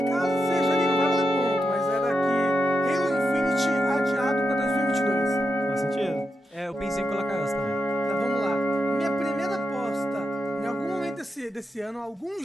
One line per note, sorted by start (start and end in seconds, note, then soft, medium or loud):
0.00 0.16 C#3 medium
0.00 0.16 A#3 soft
0.00 0.17 C#4 medium
0.00 0.17 F#5 soft
0.19 6.22 C#3 soft
0.19 1.74 F#3 medium
0.19 1.74 C#4 soft
0.19 1.60 A4 medium
0.19 1.74 F#5 soft
1.58 2.11 G#4 medium
2.07 3.05 F#3 soft
2.07 3.12 C#4 soft
2.07 3.09 F#4 medium
2.07 3.06 F#5 soft
3.09 4.15 G#3 soft
3.09 4.18 C4 soft
3.09 4.21 F4 medium
3.09 4.16 F#5 soft
4.18 6.22 G#3 soft
4.18 6.22 C4 soft
4.18 6.06 D#4 soft
4.18 6.22 F#5 soft
6.73 11.13 C#3 soft
6.73 11.12 G#3 soft
6.73 11.12 C#4 soft
6.73 11.13 C#4 soft
6.73 11.12 F5 soft